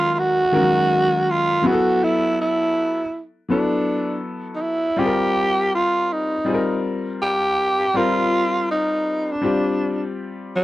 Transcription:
Already playing: grand piano D#3 F#3 G#3 C#4 A#4, tenor saxophone F4
0.13 tenor saxophone F4
0.19 tenor saxophone F#4
0.52 grand piano D#3 G#3 C#4 F4 A#4
0.61 grand piano F#3
1.30 tenor saxophone F4
1.62 grand piano F#3 B3 E4 G#4
1.67 tenor saxophone F#4
1.72 grand piano A4
2.04 tenor saxophone E4
2.41 tenor saxophone E4
3.49 grand piano F#3 B3 E4 A4, tenor saxophone D4
4.56 tenor saxophone D#4
4.62 tenor saxophone E4
4.96 grand piano G3 C4 F4 G#4, tenor saxophone G4
5.06 grand piano A#4
5.75 tenor saxophone F4
6.12 tenor saxophone D#4
6.45 grand piano G3 C4 F4 G#4
6.54 grand piano A#4
7.22 tenor saxophone G4
7.94 grand piano G3 C4 F4 A#4, tenor saxophone F4
8.71 tenor saxophone D#4
9.32 tenor saxophone D4
9.41 grand piano G3 C4 F4 G4
10.56 tenor saxophone F#3

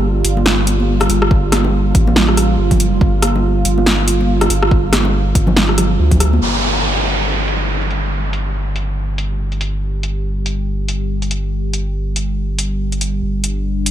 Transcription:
Already playing: sub bass G1, analog synth pad G3 F4
0.25 sub bass G1, closed hi-hat
0.37 high bongo, high conga
0.46 snare
0.67 closed hi-hat
0.80 high conga
1.00 cross-stick, closed hi-hat, high bongo
1.10 sub bass G1, closed hi-hat
1.22 cross-stick
1.31 kick
1.52 cross-stick, snare, closed hi-hat, high conga
1.64 high bongo
1.95 sub bass A1, kick, closed hi-hat
2.07 high bongo, high conga
2.16 snare
2.29 cross-stick
2.37 cross-stick, closed hi-hat
2.59 sub bass G1
2.71 kick, closed hi-hat, low conga
2.80 closed hi-hat
3.01 sub bass G1, kick
3.22 cross-stick, closed hi-hat, high conga
3.36 high bongo
3.65 sub bass G1, closed hi-hat
3.78 high bongo, high conga
3.86 snare
4.08 closed hi-hat
4.21 high conga
4.41 cross-stick, closed hi-hat, high bongo
4.50 sub bass G1, closed hi-hat
4.63 cross-stick
4.71 kick
4.93 cross-stick, snare, closed hi-hat, high conga
5.05 high bongo
5.35 sub bass G1, kick, closed hi-hat
5.47 high bongo, high conga, low conga
5.57 snare
5.69 cross-stick
5.78 cross-stick, closed hi-hat, low conga
5.99 sub bass D2
6.11 kick, closed hi-hat, low conga
6.20 cross-stick, closed hi-hat
6.33 high conga
6.42 sub bass G1, analog synth pad G3 G4, downlifter
6.63 closed hi-hat
7.05 closed hi-hat
7.48 closed hi-hat
7.82 closed hi-hat
7.91 closed hi-hat
8.33 closed hi-hat
8.76 closed hi-hat
9.18 closed hi-hat
9.52 closed hi-hat
9.61 closed hi-hat
10.03 closed hi-hat
10.46 closed hi-hat
10.88 closed hi-hat
11.22 closed hi-hat
11.31 closed hi-hat
11.73 closed hi-hat
12.16 closed hi-hat
12.59 closed hi-hat
12.92 closed hi-hat
13.01 closed hi-hat
13.22 sub bass G1, analog synth pad D4
13.44 closed hi-hat
13.86 closed hi-hat

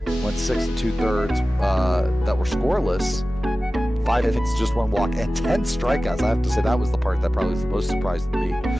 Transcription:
Already playing: nylon-string guitar E4 A4 C#5
0.06 sub bass E1, pipe organ E3 G#3 B3 G#4, nylon-string guitar E3, synth pluck B3 E4 G#4, downlifter
0.38 nylon-string guitar G#4
0.54 synth pluck B3 E4 G#4, flute E5
0.68 nylon-string guitar B4
0.98 synth pluck B3 E4 G#4, nylon-string guitar G#4, flute F#5
1.16 flute E5
1.29 sub bass B1, nylon-string guitar B2, pipe organ D#3 F#3 F#4, synth pluck B3 D#4 F#4, flute F#5
1.60 nylon-string guitar B4, flute G#5
1.77 synth pluck B3 D#4 F#4
1.91 nylon-string guitar F#4
2.21 nylon-string guitar B4
2.51 sub bass F#1, pipe organ C#3 A3 F#4, nylon-string guitar F#3, synth pluck A3 C#4 F#4
2.82 nylon-string guitar A4
2.99 synth pluck A3 C#4 F#4, flute F#5
3.13 nylon-string guitar C#5
3.43 synth pluck A3 C#4 F#4, nylon-string guitar A4, flute G#5
3.61 flute F#5
3.74 sub bass A1, pipe organ C#3 A3 B3 E4, nylon-string guitar A3, synth pluck B3 C#4 A4, flute G#5
4.05 nylon-string guitar C#5, flute A5
4.22 synth pluck B3 C#4 A4
4.36 nylon-string guitar A4, flute B5
4.66 nylon-string guitar C#5
4.96 sub bass E1, nylon-string guitar E3, pipe organ E3 G#3 G#4, synth pluck B3 E4 G#4
5.27 nylon-string guitar G#4
5.44 synth pluck B3 E4 G#4, flute E5
5.58 nylon-string guitar B4
5.88 synth pluck B3 E4 G#4, nylon-string guitar G#4, flute F#5
6.06 flute E5
6.19 sub bass B1, nylon-string guitar B2, pipe organ D#3 F#3 F#4, synth pluck B3 D#4 F#4, flute F#5
6.50 nylon-string guitar B4, flute G#5
6.66 synth pluck B3 D#4 F#4
6.80 nylon-string guitar F#4
7.11 nylon-string guitar B4
7.41 sub bass F#1, pipe organ C#3 A3, nylon-string guitar F#3, synth pluck A3 C#4 F#4
7.72 nylon-string guitar A4
7.89 synth pluck A3 C#4 F#4, flute F#5
8.03 nylon-string guitar C#5
8.33 synth pluck A3 C#4 F#4, nylon-string guitar A4, flute A5
8.51 flute G#5
8.64 sub bass A1, pipe organ C#3 B3 E4, nylon-string guitar A3, synth pluck B3 C#4 A4, flute F#5, reverse cymbal

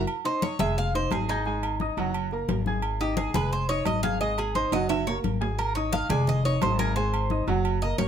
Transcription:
0.07 high conga, low agogo
0.24 grand piano D#4 D#5 D#6, cuban tres C5, high conga
0.42 cuban tres C#5, high conga, low timbale, low agogo
0.59 upright bass F1, grand piano G#3 G#4 G#5, cuban tres E5, high conga, low conga, low agogo
0.77 cuban tres F5, high conga
0.94 grand piano D#4 D#5 D#6, cuban tres C5, high conga
1.11 upright bass G#1, cuban tres G#4, high conga, low timbale, low agogo
1.29 cuban tres D#4, grand piano G#4 G#5 G#6, low agogo
1.45 grand piano G#3 G#4 G#5, high conga
1.63 high conga, low agogo
1.80 grand piano D#4 D#5 D#6, high conga, low timbale
1.97 upright bass F#1, grand piano F#3 F#4 F#5, high conga, low agogo
2.14 high conga, low agogo
2.31 grand piano A#3 A#4 A#5, high conga
2.48 upright bass G#1, high conga, low timbale, low agogo
2.66 grand piano G#4 G#5 G#6, high conga
2.82 high conga, low agogo
3.00 grand piano D#4 D#5 D#6, cuban tres G4, high conga
3.17 cuban tres G#4, high conga, low timbale, low agogo
3.34 upright bass F1, grand piano G#3 G#4 G#5, cuban tres B4, high conga, low conga, low agogo
3.52 cuban tres C5, high conga
3.69 grand piano D#4 D#5 D#6, cuban tres C#5, high conga
3.85 upright bass G#1, cuban tres D#5, high conga, low timbale, low agogo
4.03 grand piano G#4 G#5 G#6, cuban tres F5, high conga, low agogo
4.21 grand piano G#3 G#4 G#5, cuban tres D#5, high conga
4.38 cuban tres G#4, high conga, low agogo
4.55 grand piano D#4 D#5 D#6, cuban tres C5, high conga, low timbale
4.72 upright bass F#1, grand piano F#3 F#4 F#5, cuban tres D#5, high conga, high timbale, low agogo
4.89 cuban tres E5, high conga, high timbale, low agogo
5.07 grand piano A#3 A#4 A#5, cuban tres C#5, high conga, low timbale
5.24 upright bass G#1, high conga, low agogo
5.41 grand piano G#4 G#5 G#6, low timbale
5.59 cuban tres A#4, high conga, low agogo
5.75 grand piano D#4 D#5 D#6, cuban tres C#5, high conga
5.92 cuban tres F5, high conga, low timbale, low agogo
6.09 upright bass F1, grand piano G#3 G#4 G#5, cuban tres D5, high conga, low conga, low agogo
6.27 cuban tres D#5, high conga, low conga
6.45 grand piano D#4 D#5 D#6, cuban tres C#5, high conga
6.62 upright bass G#1, cuban tres C5, high conga, low timbale, low agogo
6.79 grand piano G#4 G#5 G#6, cuban tres A#4, high conga, low agogo
6.96 grand piano G#3 G#4 G#5, cuban tres C5
7.13 high conga, low agogo
7.30 grand piano D#4 D#5 D#6, high conga, low timbale
7.47 upright bass F#1, grand piano F#3 F#4 F#5, high conga, low agogo
7.64 high conga, low agogo
7.81 grand piano A#3 A#4 A#5, cuban tres D#5, high conga
7.98 upright bass G#1, cuban tres C#5, high conga, low timbale, low agogo

